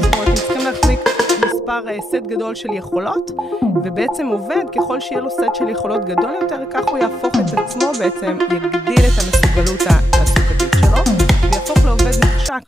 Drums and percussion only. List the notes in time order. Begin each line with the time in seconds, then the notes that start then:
0.03 snare, open hi-hat
0.13 finger snap, snare, closed hi-hat, low woodblock
0.36 snare, closed hi-hat, open hi-hat
0.50 snare
0.59 snare, closed hi-hat
0.74 snare
0.83 closed hi-hat, open hi-hat, low woodblock
1.06 cross-stick, snare, closed hi-hat
1.19 cross-stick, snare, closed hi-hat, open hi-hat
1.29 snare, closed hi-hat, open hi-hat
1.43 cross-stick
1.66 shaker
1.76 open hi-hat
1.89 shaker
1.99 low woodblock
2.12 shaker
2.22 open hi-hat
2.36 shaker
2.59 shaker
2.69 open hi-hat, low woodblock
2.82 shaker
3.05 open hi-hat, shaker
3.15 open hi-hat
3.29 shaker
3.39 low woodblock
3.52 shaker
3.62 mid tom, open hi-hat
3.75 shaker
3.98 shaker
4.08 open hi-hat, low woodblock
4.22 shaker
4.45 shaker
4.55 open hi-hat
4.68 shaker
4.78 low woodblock
4.91 open hi-hat, shaker
5.01 open hi-hat
5.15 shaker
5.38 shaker
5.48 open hi-hat, low woodblock
5.61 shaker
5.84 shaker
5.94 open hi-hat
6.08 shaker
6.18 low woodblock
6.31 shaker
6.41 open hi-hat
6.54 shaker
6.78 open hi-hat, shaker
6.87 open hi-hat, low woodblock
7.01 shaker
7.24 shaker
7.34 mid tom, open hi-hat
7.47 shaker
7.57 low woodblock
7.70 shaker
7.80 open hi-hat
7.94 shaker
8.96 kick, closed hi-hat, crash, shaker
9.20 closed hi-hat, open hi-hat
9.33 shaker
9.43 finger snap, kick, snare, closed hi-hat, low woodblock, shaker
9.57 closed hi-hat
9.66 closed hi-hat, open hi-hat
9.80 snare, shaker
9.90 kick, closed hi-hat, shaker
10.13 snare, closed hi-hat, open hi-hat, low woodblock
10.26 snare, shaker
10.36 finger snap, kick, snare, closed hi-hat, shaker
10.59 closed hi-hat, open hi-hat
10.73 finger snap, shaker
10.83 kick, closed hi-hat, low woodblock, shaker
11.06 snare, closed hi-hat, mid tom, open hi-hat
11.19 snare, shaker
11.29 finger snap, kick, snare, closed hi-hat, shaker
11.53 closed hi-hat, open hi-hat, low woodblock
11.66 snare, shaker
11.76 kick, closed hi-hat, shaker
11.99 closed hi-hat, open hi-hat
12.12 shaker
12.22 finger snap, kick, snare, closed hi-hat, low woodblock, shaker
12.45 closed hi-hat